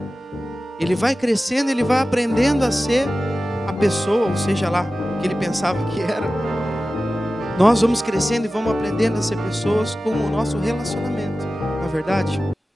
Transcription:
Already playing: bandoneon D4 A#4
0.32 double bass D2, grand piano D2 D3 G3 A#3 D4 A4
0.82 grand piano G1 G2 G3 A#3 D4 A4, double bass G1
1.32 bandoneon C5
1.57 bandoneon A4 A#4 D5
1.81 grand piano G1 G2 G3 A#3 D4 A4, double bass G1
2.29 double bass D2, grand piano D2 D3 G3 A#3 D4, bandoneon F5
2.33 grand piano A4
2.57 bandoneon G5
2.83 bandoneon D5 A5
3.03 double bass G1, grand piano G1 G2 G3 A#3 D4, bandoneon A4 F5
3.07 grand piano G4, bandoneon A#4
3.53 double bass F1
3.60 grand piano E2
3.66 grand piano F2
3.71 grand piano F#2
3.77 double bass G1, grand piano G1 G2 D#3 G3 C4 G4, bandoneon G4 C5 D#5
4.24 grand piano G1 G2 D#3 G3 C4, double bass G1
4.28 grand piano G4
4.52 bandoneon D5
4.76 bandoneon G4 C5 D#5
4.83 bandoneon F5
4.90 bandoneon G4 C5 D#5
4.97 grand piano G1 G2 D#3 G3 C4 G4, double bass G1
5.71 grand piano A1 A2 D#3 A3 C4 A4, double bass A1, bandoneon A4 D5
5.99 bandoneon D#4 A4 C5
6.18 grand piano D#1 D#2 D#3 A3 C4
6.22 double bass D#2, grand piano A4
6.44 bandoneon A4 C5 F5
6.92 grand piano A1 A2 D#3 A3 C4 A4, double bass A1, bandoneon A4 C5 D#5
7.39 double bass C2, bandoneon G4 A#4 D5
7.48 grand piano B1
7.55 grand piano C2
7.61 grand piano C#2
7.66 grand piano D2 D3 G3 A#3 G4, double bass D2
7.89 bandoneon F5
8.00 bandoneon D#5 F5
8.15 grand piano D2 D3 G3 A#3 G4, double bass D2
8.39 bandoneon D#5
8.51 bandoneon F#4 A4 D5
8.65 double bass D2, grand piano D2 D3 A3 C4 F#4
8.88 double bass A1, grand piano A1 A2 D3 A3 C4
8.92 grand piano F#4
9.13 bandoneon D#5
9.37 bandoneon A#4 D5 F5
9.63 double bass G1, grand piano G1 G2 F3 A#3 D4 G4
10.11 double bass D2, grand piano D2 D3 F3 A#3 D4 G4, bandoneon G5
10.36 bandoneon A5
10.60 bandoneon D5 F5 A#5
10.84 double bass G1, grand piano G1 G2 F3 A#3 D4
10.89 grand piano G4
11.13 bandoneon D5
11.38 bandoneon G4 A#4 D#5
11.59 double bass C2, grand piano C2 C3 D#3 A#3 C4 G4
11.77 bandoneon F5
11.85 bandoneon D#5
11.94 bandoneon D5
12.03 bandoneon D#5
12.08 double bass G1, grand piano G1 G2 D#3 A#3 C4
12.12 grand piano G4
12.16 bandoneon G5
12.39 bandoneon A5

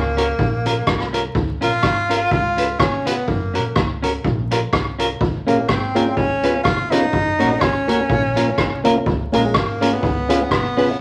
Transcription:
Already playing: upright bass C#2, tenor saxophone A#3
0.17 clean electric guitar C#4 F#4 A#4, closed hi-hat
0.39 upright bass A#1, kick
0.66 clean electric guitar C#4 F4 A#4, closed hi-hat
0.87 upright bass C2, kick, cross-stick
1.00 cross-stick
1.13 clean electric guitar C#4 F4 A#4, closed hi-hat
1.35 upright bass C#2, kick
1.61 upright bass A#1, clean electric guitar C#4 F4 A#4, tenor saxophone F4, closed hi-hat
1.83 upright bass G#1, kick, cross-stick
2.09 clean electric guitar C#4 F4 A#4, closed hi-hat
2.31 upright bass C#2, tenor saxophone F4, kick
2.57 clean electric guitar C#4 F4 B4, closed hi-hat
2.79 upright bass F1, tenor saxophone C#4, kick, cross-stick
3.06 tenor saxophone B3, clean electric guitar C#4 F4 B4, closed hi-hat
3.28 upright bass F#1, tenor saxophone A#3, kick
3.54 upright bass A#1, clean electric guitar C#4 F#4 A#4, closed hi-hat
3.76 upright bass C#2, kick, cross-stick
4.02 clean electric guitar C#4 F#4 A#4, closed hi-hat
4.24 upright bass A#1, kick
4.51 clean electric guitar C#4 F4 A#4, closed hi-hat
4.73 upright bass C2, kick, cross-stick
4.99 clean electric guitar C#4 F4 A#4, closed hi-hat
5.21 upright bass C#2, kick
5.47 upright bass A#1, tonewheel organ A#3 C#4 F4 G#4, tenor saxophone A#3, clean electric guitar C#4 F4 A#4, closed hi-hat
5.68 upright bass G#1, tenor saxophone C4, kick, cross-stick
5.95 tonewheel organ A#3 C#4 F4 G#4, clean electric guitar C#4 F4 A#4, closed hi-hat
6.16 upright bass C#2, tenor saxophone C#4, tonewheel organ F4 G#4, kick
6.43 tonewheel organ B3 C#4 F4 G#4, clean electric guitar C#4 F4 B4, closed hi-hat
6.64 upright bass F1, tenor saxophone F4, kick, cross-stick
6.91 tonewheel organ B3 C#4 F4 G#4, clean electric guitar C#4 F4 B4, tenor saxophone D#4, closed hi-hat
7.13 upright bass F#1, kick
7.39 upright bass A#1, tonewheel organ A#3 C#4 F#4 A#4, clean electric guitar C#4 F#4 A#4, closed hi-hat
7.60 tenor saxophone C#4, kick, cross-stick
7.88 tonewheel organ A#3 C#4 F#4 A#4, clean electric guitar C#4 F#4 A#4, closed hi-hat
8.09 upright bass A#1, tonewheel organ F4 A#4, kick
8.36 tonewheel organ A#3 C#4 F4 A#4, clean electric guitar C#4 F4 A#4, closed hi-hat
8.58 upright bass C2, kick, cross-stick
8.84 tonewheel organ A#3 C#4 F4 A#4, clean electric guitar C#4 F4 A#4, closed hi-hat
9.06 upright bass C#2, kick
9.32 upright bass A#1, tenor saxophone G#3, tonewheel organ A#3 C#4 F4 G#4, clean electric guitar C#4 F4 A#4, closed hi-hat
9.54 upright bass G#1, tenor saxophone A#3, kick, cross-stick
9.81 tonewheel organ A#3 C#4 F4 G#4, clean electric guitar C#4 F4 A#4, closed hi-hat
9.93 tenor saxophone B3
10.02 upright bass C#2, tonewheel organ F4 G#4, kick
10.29 tonewheel organ B3 C#4 F4 G#4, clean electric guitar C#4 F4 B4, closed hi-hat
10.51 upright bass F1, tenor saxophone B3, kick, cross-stick
10.77 tonewheel organ B3 C#4 F4 G#4, clean electric guitar C#4 F4 B4, open hi-hat

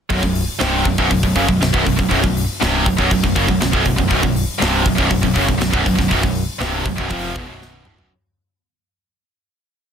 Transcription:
0.10 picked electric bass B0, distorted electric guitar B1 F#2, kick, open hi-hat
0.23 picked electric bass B0, distorted electric guitar B1 F#2, kick
0.35 open hi-hat
0.60 picked electric bass C1, distorted electric guitar C2 G2 C3, snare, open hi-hat
0.85 picked electric bass B0, distorted electric guitar B1 F#2, kick, open hi-hat
0.98 picked electric bass B0, distorted electric guitar B1 F#2, kick
1.11 picked electric bass B0, distorted electric guitar B1 F#2, kick, open hi-hat
1.23 picked electric bass B0, distorted electric guitar B1 F#2, kick
1.36 picked electric bass F#1, distorted electric guitar F#2 C#3, kick, open hi-hat
1.48 picked electric bass B0, distorted electric guitar B1 F#2, kick
1.61 picked electric bass B0, distorted electric guitar B1 F#2, snare, open hi-hat
1.73 picked electric bass B0, distorted electric guitar B1 F#2, kick
1.86 picked electric bass B0, distorted electric guitar B1 F#2, kick, open hi-hat
1.99 picked electric bass B0, distorted electric guitar B1 F#2, kick
2.11 picked electric bass B0, distorted electric guitar B1 F#2, kick, open hi-hat
2.23 picked electric bass B0, distorted electric guitar B1 F#2, kick
2.37 open hi-hat
2.61 picked electric bass C1, distorted electric guitar C2 G2 C3, snare, open hi-hat
2.86 picked electric bass B0, distorted electric guitar B1 F#2, kick, open hi-hat
2.98 picked electric bass B0, distorted electric guitar B1 F#2, kick
3.11 picked electric bass B0, distorted electric guitar B1 F#2, kick, open hi-hat
3.23 picked electric bass B0, distorted electric guitar B1 F#2, kick
3.35 picked electric bass F#1, distorted electric guitar F#2 C#3, kick, open hi-hat
3.48 picked electric bass B0, distorted electric guitar B1 F#2, kick
3.61 picked electric bass B0, distorted electric guitar B1 F#2, snare, open hi-hat
3.73 picked electric bass B0, distorted electric guitar B1 F#2, kick
3.84 picked electric bass B0, distorted electric guitar B1 F#2, kick, open hi-hat
3.98 picked electric bass B0, distorted electric guitar B1 F#2, kick
4.10 picked electric bass B0, distorted electric guitar B1 F#2, kick, open hi-hat
4.23 picked electric bass B0, distorted electric guitar B1 F#2, kick
4.36 open hi-hat
4.60 picked electric bass C1, distorted electric guitar C2 G2 C3, snare
4.85 picked electric bass B0, distorted electric guitar B1 F#2, kick, open hi-hat
4.98 picked electric bass B0, distorted electric guitar B1 F#2, kick
5.10 picked electric bass B0, distorted electric guitar B1 F#2, kick, open hi-hat
5.23 picked electric bass B0, distorted electric guitar B1 F#2, kick
5.35 picked electric bass F#1, distorted electric guitar F#2 C#3, kick, open hi-hat
5.48 picked electric bass B0, distorted electric guitar B1 F#2, kick
5.60 picked electric bass B0, distorted electric guitar B1 F#2, snare, open hi-hat
5.72 picked electric bass B0, distorted electric guitar B1 F#2, kick
5.81 distorted electric guitar B1 F#2
5.86 picked electric bass B0, distorted electric guitar B1 F#2, kick, open hi-hat
5.95 picked electric bass B0, distorted electric guitar B1 F#2, kick
6.00 distorted electric guitar F#2, snare
6.08 picked electric bass B0, distorted electric guitar B1 F#2, kick, open hi-hat
6.12 distorted electric guitar B1 F#2
6.23 picked electric bass B0, distorted electric guitar B1 F#2, kick
6.35 open hi-hat
6.60 picked electric bass C1, distorted electric guitar C2 G2 C3, snare, open hi-hat
6.85 picked electric bass B0, distorted electric guitar B1 F#2, kick, open hi-hat
6.98 picked electric bass B0, distorted electric guitar B1 F#2, kick
7.07 picked electric bass F1, distorted electric guitar F2 C3 F3, open hi-hat
7.11 distorted electric guitar F2 C3 F3, kick
7.35 picked electric bass E1, distorted electric guitar E2 B2, kick
7.48 picked electric bass B0, distorted electric guitar B1 F#2 B2
7.62 snare
7.85 picked electric bass D1, distorted electric guitar D2 A2, mid tom
7.98 picked electric bass B0, distorted electric guitar B1 F#2, floor tom

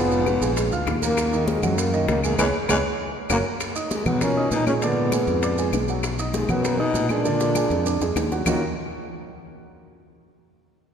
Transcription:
Already playing: fingered electric bass F1, baritone saxophone G#2, grand piano F3 F4 F5, trombone B3
0.11 high bongo, high conga, maracas
0.26 grand piano B3 B4 B5, high bongo, high conga, claves, maracas
0.41 fingered electric bass A#1, grand piano G#3 G#4 G#5, high bongo, maracas
0.57 high bongo, high conga, maracas
0.71 fingered electric bass D2, grand piano F4 F5 F6, high bongo, high conga, maracas
0.87 fingered electric bass D#2, high bongo, low bongo, high conga, claves, maracas
1.02 baritone saxophone F#2, grand piano A#3 A#4 A#5, trombone A#3, high conga, maracas
1.17 high bongo, high conga, claves, maracas
1.32 grand piano D#3 D#4 D#5, high conga, maracas
1.48 baritone saxophone F2, trombone G#3, high bongo, high conga, maracas
1.62 fingered electric bass F#2, grand piano F#3 F#4 F#5, high conga, low conga, claves, maracas
1.78 baritone saxophone F#2, trombone A#3, high bongo, high conga, maracas
1.93 grand piano D#3 D#4 D#5, high conga, maracas
2.08 fingered electric bass C#2, baritone saxophone F#2, trombone A#3, high bongo, low bongo, high conga, maracas
2.24 baritone saxophone E2, grand piano G#3 G#4 G#5, trombone A#3, high conga, claves, maracas
2.38 fingered electric bass C#2, baritone saxophone E2, trombone G#3, grand piano G#4 B4 C#5, low bongo, high conga, claves, maracas
2.69 fingered electric bass C#2, baritone saxophone E2, trombone G#3, grand piano G#4 B4 C#5, low bongo, high conga, claves, maracas
3.30 fingered electric bass F#1, baritone saxophone F#2, trombone A#3, grand piano F#4 A#4 C#5, low bongo, high conga, claves, maracas
3.60 high bongo, high conga, claves, maracas
3.75 grand piano D#4 D#5 D#6, high conga, maracas
3.91 baritone saxophone D#2, trombone G#3, high bongo, high conga, maracas
4.06 baritone saxophone G#2, fingered electric bass B2, grand piano F#3 F#4 F#5, trombone B3, high bongo, high conga, low conga, claves, maracas
4.21 baritone saxophone A#2, grand piano A#3 A#4 A#5, trombone C#4, high bongo, high conga, low conga, maracas
4.37 grand piano D#4 D#5 D#6, high bongo, high conga
4.51 fingered electric bass A#2, baritone saxophone B2, trombone D#4, high bongo, low bongo, high conga, maracas
4.67 baritone saxophone A#2, grand piano G#3 G#4 G#5, trombone C#4, high bongo, high conga, claves, maracas
4.82 baritone saxophone G#2, grand piano D3 D4 D5, trombone B3, high bongo, high conga, maracas
4.97 high conga
5.12 grand piano G#3 G#4 G#5, high bongo, high conga, claves, maracas
5.27 fingered electric bass F2, high bongo, maracas
5.43 grand piano D4 D5 D6, high bongo, high conga, maracas
5.58 grand piano G#3 G#4 G#5, high bongo, high conga, maracas
5.72 fingered electric bass B1, high bongo, low bongo, high conga, claves, maracas
5.88 grand piano F#3 F#4 F#5, high bongo, high conga, maracas
6.03 high bongo, high conga, claves, maracas
6.19 grand piano D#4 D#5 D#6, high conga, maracas
6.34 baritone saxophone D#2, trombone G#3, high bongo, high conga, maracas
6.49 baritone saxophone F#2, fingered electric bass B2, grand piano F#3 F#4 F#5, trombone B3, high bongo, high conga, low conga, claves, maracas
6.64 grand piano A#3 A#4 A#5, high bongo, maracas
6.79 baritone saxophone B2, grand piano D#4 D#5 D#6, trombone D#4, high bongo, high conga
6.94 fingered electric bass A#2, high bongo, low bongo, high conga, maracas
7.09 baritone saxophone A#2, grand piano G#3 G#4 G#5, trombone D4, high bongo, high conga, claves, maracas
7.25 grand piano D3 D4 D5, high bongo, high conga, maracas
7.40 high bongo, high conga, maracas
7.55 grand piano G#3 G#4 G#5, high conga, claves, maracas
7.70 fingered electric bass F2, low bongo, maracas
7.86 grand piano D4 D5 D6, low bongo, high conga, maracas
8.01 fingered electric bass F2, grand piano G#3 G#4 G#5, low bongo, high conga, maracas
8.16 fingered electric bass D#2, low bongo, high conga, claves, maracas
8.31 grand piano F#3 F#4 F#5, low bongo, high conga, maracas
8.46 fingered electric bass D#2, baritone saxophone A#2, grand piano D#3 A#3 C#4 D#4 F4 F#4, trombone D#4, low bongo, low conga, claves, maracas

